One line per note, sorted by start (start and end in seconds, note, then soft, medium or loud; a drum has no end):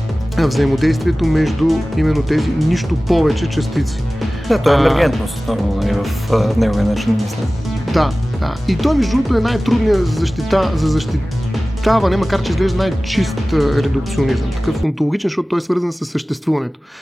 0.00 7.41 A2 medium
0.09 0.19 A2 medium
0.09 kick loud
0.09 closed hi-hat medium
0.21 0.31 A1 medium
0.21 0.27 A2 medium
0.21 closed hi-hat soft
0.32 0.44 A1 loud
0.32 0.45 A3 loud
0.32 closed hi-hat medium
0.32 mid tom medium
0.32 open hi-hat loud
0.44 0.50 C3 medium
0.44 closed hi-hat medium
0.55 0.59 A3 medium
0.55 kick loud
0.55 snare loud
0.55 closed hi-hat medium
0.55 closed hi-hat soft
0.67 0.77 A1 medium
0.67 0.76 A2 loud
0.67 closed hi-hat medium
0.67 closed hi-hat soft
0.78 0.89 A1 loud
0.78 0.88 A2 medium
0.78 closed hi-hat medium
0.78 open hi-hat loud
0.90 1.02 B2 medium
0.90 closed hi-hat medium
0.90 mid tom medium
1.01 1.14 A2 medium
1.01 kick loud
1.01 closed hi-hat medium
1.12 1.23 A1 medium
1.12 1.22 E3 loud
1.12 closed hi-hat medium
1.12 mid tom loud
1.23 1.35 A1 loud
1.23 1.37 B2 medium
1.23 closed hi-hat medium
1.23 open hi-hat loud
1.35 1.46 A1 medium
1.35 1.45 A2 medium
1.35 snare soft
1.35 closed hi-hat medium
1.46 1.56 A2 medium
1.46 kick loud
1.46 snare loud
1.46 closed hi-hat medium
1.58 1.69 A1 medium
1.58 1.64 A2 medium
1.58 closed hi-hat soft
1.69 1.81 A1 loud
1.69 1.83 A3 loud
1.69 closed hi-hat medium
1.69 open hi-hat loud
1.81 1.87 C3 medium
1.81 closed hi-hat medium
1.92 1.96 A3 medium
1.92 kick loud
1.92 closed hi-hat medium
2.04 2.15 A1 medium
2.04 2.13 A2 loud
2.04 closed hi-hat medium
2.15 2.27 A1 loud
2.15 2.25 A2 medium
2.15 closed hi-hat medium
2.15 mid tom loud
2.15 open hi-hat loud
2.27 2.40 B2 medium
2.27 closed hi-hat medium
2.38 2.51 A2 medium
2.38 kick loud
2.38 snare loud
2.38 closed hi-hat medium
2.38 open hi-hat medium
2.50 2.60 A1 medium
2.50 2.59 E3 loud
2.50 closed hi-hat medium
2.61 2.73 A1 loud
2.61 2.74 B2 medium
2.61 closed hi-hat medium
2.61 open hi-hat loud
2.73 2.82 A2 medium
2.73 snare soft
2.73 closed hi-hat soft
2.73 mid tom medium
2.84 2.94 A2 medium
2.84 kick loud
2.84 closed hi-hat medium
2.96 3.06 A1 medium
2.96 3.02 A2 medium
2.96 closed hi-hat soft
2.96 mid tom loud
3.07 3.18 A1 loud
3.07 3.20 A3 loud
3.07 closed hi-hat medium
3.07 open hi-hat loud
3.19 3.30 A1 medium
3.19 3.25 C3 medium
3.19 closed hi-hat soft
3.29 3.34 A3 medium
3.29 kick loud
3.29 snare loud
3.29 closed hi-hat medium
3.42 3.52 A1 medium
3.42 3.51 A2 loud
3.42 snare soft
3.42 closed hi-hat medium
3.53 3.64 A1 loud
3.53 3.62 A2 medium
3.53 closed hi-hat medium
3.53 open hi-hat loud
3.64 3.77 B2 medium
3.64 snare soft
3.64 closed hi-hat soft
3.76 3.89 A2 medium
3.76 kick loud
3.76 closed hi-hat medium
3.87 3.98 A1 medium
3.87 3.97 E3 loud
3.87 closed hi-hat medium
3.87 closed hi-hat soft
3.98 4.10 A1 loud
3.98 4.12 B2 medium
3.98 closed hi-hat medium
3.98 mid tom medium
3.98 open hi-hat loud
4.10 4.19 A2 medium
4.10 closed hi-hat medium
4.21 4.31 A2 medium
4.21 kick loud
4.21 snare loud
4.21 closed hi-hat medium
4.33 4.44 A1 medium
4.33 4.39 A2 medium
4.33 closed hi-hat soft
4.44 4.56 A1 loud
4.44 4.58 A3 loud
4.44 closed hi-hat medium
4.44 open hi-hat loud
4.56 4.62 C3 medium
4.56 closed hi-hat medium
4.56 mid tom medium
4.67 4.71 A3 medium
4.67 kick loud
4.67 closed hi-hat medium
4.79 4.90 A1 medium
4.79 4.88 A2 loud
4.79 closed hi-hat medium
4.79 mid tom loud
4.90 5.01 A1 loud
4.90 5.00 A2 medium
4.90 closed hi-hat medium
4.90 open hi-hat medium
5.02 5.13 A1 medium
5.02 5.14 B2 medium
5.02 closed hi-hat medium
5.13 5.26 A2 medium
5.13 kick loud
5.13 snare loud
5.13 closed hi-hat medium
5.25 5.35 A1 medium
5.25 5.34 E3 loud
5.25 closed hi-hat medium
5.36 5.47 A1 loud
5.36 5.49 B2 medium
5.36 closed hi-hat medium
5.36 open hi-hat loud
5.48 5.57 A2 medium
5.48 closed hi-hat medium
5.59 5.69 A2 medium
5.59 kick loud
5.59 closed hi-hat medium
5.70 5.81 A1 medium
5.70 5.77 A2 medium
5.70 closed hi-hat medium
5.81 5.93 A1 loud
5.81 5.95 A3 loud
5.81 closed hi-hat medium
5.81 mid tom medium
5.81 open hi-hat loud
5.93 6.00 C3 medium
5.93 closed hi-hat medium
6.04 6.08 A3 medium
6.04 kick loud
6.04 snare loud
6.04 closed hi-hat medium
6.04 open hi-hat medium
6.16 6.27 A1 medium
6.16 6.26 A2 loud
6.16 closed hi-hat medium
6.27 6.39 A1 loud
6.27 6.37 A2 medium
6.27 closed hi-hat medium
6.27 open hi-hat loud
6.39 6.52 B2 medium
6.39 snare medium
6.39 closed hi-hat medium
6.39 mid tom medium
6.50 6.64 A2 medium
6.50 kick loud
6.50 closed hi-hat medium
6.62 6.73 A1 medium
6.62 6.71 E3 loud
6.62 closed hi-hat medium
6.62 mid tom medium
6.73 6.84 A1 loud
6.73 6.83 A2 loud
6.73 closed hi-hat medium
6.73 open hi-hat loud
6.85 6.96 A1 medium
6.85 6.91 A2 medium
6.85 closed hi-hat medium
6.96 7.03 A2 medium
6.96 snare loud
6.96 closed hi-hat medium
7.08 7.12 A3 medium
7.08 closed hi-hat medium
7.19 7.23 A2 medium
7.19 snare medium
7.19 closed hi-hat medium
7.19 open hi-hat loud
7.25 snare medium
7.25 closed hi-hat medium
7.31 7.37 A2 loud
7.31 snare medium
7.31 closed hi-hat medium
7.36 snare medium
7.36 closed hi-hat medium
7.42 7.52 A2 medium
7.42 14.83 A2 medium
7.42 kick loud
7.42 closed hi-hat medium
7.42 crash loud
7.53 7.64 A1 medium
7.53 7.60 A2 medium
7.53 closed hi-hat soft
7.64 7.76 A1 loud
7.64 7.78 A3 loud
7.64 closed hi-hat medium
7.64 mid tom medium
7.64 open hi-hat loud
7.77 7.83 C3 medium
7.77 closed hi-hat medium
7.88 7.92 A3 medium
7.88 kick loud
7.88 snare loud
7.88 closed hi-hat medium
7.99 8.10 A1 medium
7.99 8.09 A2 loud
7.99 closed hi-hat soft
8.10 8.22 A1 loud
8.10 8.20 A2 medium
8.10 closed hi-hat medium
8.10 open hi-hat medium
8.22 8.35 B2 medium
8.22 closed hi-hat medium
8.22 mid tom medium
8.34 8.47 A2 medium
8.34 kick loud
8.34 closed hi-hat medium
8.45 8.56 A1 medium
8.45 8.55 E3 loud
8.45 mid tom medium
8.56 8.68 A1 loud
8.56 8.70 B2 medium
8.56 closed hi-hat medium
8.56 open hi-hat loud
8.68 8.79 A1 medium
8.68 8.77 A2 medium
8.68 snare soft
8.68 closed hi-hat medium
8.79 8.89 A2 medium
8.79 kick loud
8.79 snare loud
8.79 closed hi-hat medium
8.91 9.02 A1 medium
8.91 8.97 A2 medium
9.02 9.14 A1 loud
9.02 9.15 A3 loud
9.02 closed hi-hat medium
9.02 open hi-hat loud
9.14 9.20 C3 medium
9.14 closed hi-hat medium
9.25 9.29 A3 medium
9.25 kick loud
9.25 closed hi-hat medium
9.37 9.48 A1 medium
9.37 9.46 A2 loud
9.48 9.60 A1 loud
9.48 9.58 A2 medium
9.48 closed hi-hat medium
9.48 mid tom medium
9.48 open hi-hat loud
9.60 9.72 B2 medium
9.60 closed hi-hat medium
9.71 9.84 A2 medium
9.71 kick loud
9.71 snare loud
9.71 closed hi-hat medium
9.71 open hi-hat medium
9.83 9.93 A1 medium
9.83 9.92 E3 loud
9.93 10.05 A1 loud
9.93 10.07 B2 medium
9.93 closed hi-hat medium
9.93 open hi-hat loud
10.05 10.15 A2 medium
10.05 snare soft
10.05 closed hi-hat medium
10.05 mid tom medium
10.17 10.26 A2 medium
10.17 kick loud
10.17 closed hi-hat medium
10.28 10.39 A1 medium
10.28 10.35 A2 medium
10.28 mid tom medium
10.40 10.51 A1 loud
10.40 10.53 A3 loud
10.40 closed hi-hat medium
10.40 open hi-hat loud
10.51 10.62 A1 medium
10.51 10.58 C3 medium
10.51 closed hi-hat medium
10.62 10.67 A3 medium
10.62 kick loud
10.62 snare loud
10.62 closed hi-hat loud
10.62 closed hi-hat medium
10.74 10.85 A1 medium
10.74 10.84 A2 loud
10.74 snare soft
10.85 10.97 A1 loud
10.85 10.95 A2 medium
10.85 closed hi-hat medium
10.85 open hi-hat loud
10.97 11.10 B2 medium
10.97 snare soft
10.97 closed hi-hat medium
11.08 11.22 A2 medium
11.08 kick loud
11.08 closed hi-hat medium
11.20 11.31 A1 medium
11.20 11.29 E3 loud
11.20 closed hi-hat soft
11.31 11.43 A1 loud
11.31 11.45 B2 medium
11.31 closed hi-hat medium
11.31 mid tom medium
11.31 open hi-hat loud
11.43 11.52 A2 medium
11.43 closed hi-hat medium
11.54 11.64 A2 medium
11.54 kick loud
11.54 snare loud
11.54 closed hi-hat medium
11.65 11.77 A1 medium
11.65 11.72 A2 medium
11.65 closed hi-hat soft
11.77 11.89 A1 loud
11.77 11.90 A3 loud
11.77 closed hi-hat medium
11.77 open hi-hat loud
11.89 11.95 C3 medium
11.89 closed hi-hat medium
11.89 mid tom medium
12.00 12.04 A3 medium
12.00 kick loud
12.00 closed hi-hat medium
12.12 12.22 A1 medium
12.12 12.21 A2 loud
12.12 mid tom medium
12.22 12.34 A1 loud
12.22 12.33 A2 medium
12.22 closed hi-hat medium
12.22 open hi-hat loud
12.35 12.46 A1 medium
12.35 12.47 B2 medium
12.35 snare medium
12.35 closed hi-hat medium
12.46 12.59 A2 medium
12.46 kick loud
12.46 snare loud
12.46 closed hi-hat loud
12.46 closed hi-hat medium
12.58 12.68 A1 medium
12.58 12.67 E3 loud
12.69 12.80 A1 loud
12.69 12.82 B2 medium
12.69 closed hi-hat medium
12.69 open hi-hat loud
12.80 12.90 A2 medium
12.80 closed hi-hat medium
12.92 13.01 A2 medium
12.92 kick loud
12.92 closed hi-hat medium
13.03 13.14 A1 medium
13.03 13.10 A2 medium
13.15 13.26 A1 loud
13.15 13.28 A3 loud
13.15 closed hi-hat medium
13.15 mid tom medium
13.15 open hi-hat loud
13.26 13.32 C3 medium
13.26 closed hi-hat medium
13.37 13.41 A3 medium
13.37 kick loud
13.37 snare loud
13.37 closed hi-hat medium
13.37 open hi-hat medium
13.49 13.60 A1 medium
13.49 13.58 A2 loud
13.60 13.72 A1 loud
13.60 13.70 A2 medium
13.60 snare medium
13.60 closed hi-hat medium
13.60 open hi-hat loud
13.72 13.85 B2 medium
13.72 snare soft
13.72 closed hi-hat medium
13.72 mid tom medium
13.83 13.97 A2 medium
13.83 kick loud
13.83 closed hi-hat medium
13.95 14.06 A1 medium
13.95 14.04 E3 loud
13.95 mid tom loud
14.06 14.17 A1 loud
14.06 14.13 G3 loud
14.06 closed hi-hat medium
14.06 open hi-hat loud
14.18 14.29 A1 medium
14.18 14.24 A2 medium
14.18 closed hi-hat medium
14.29 14.33 A2 medium
14.29 kick loud
14.29 snare loud
14.29 closed hi-hat medium
14.41 14.51 A1 medium
14.41 14.54 G3 medium
14.41 snare soft
14.52 14.64 A1 loud
14.52 14.58 E3 loud
14.52 snare loud
14.52 closed hi-hat medium
14.52 open hi-hat loud
14.63 14.73 A2 medium
14.63 closed hi-hat soft
14.63 closed hi-hat medium
14.75 14.83 A2 medium
14.75 kick loud
14.75 closed hi-hat medium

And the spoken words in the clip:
взаимодействието между именно тези нищо повече частици. Да, то е емергентност отново нали, в а, неговия начин на мислене. Да, да. И той, между другото, е най-трудният за защита, за защитаване, макар че изглежда най-чист редукционизъм. Такъв онтологичен, защото той е свързан с съществуването.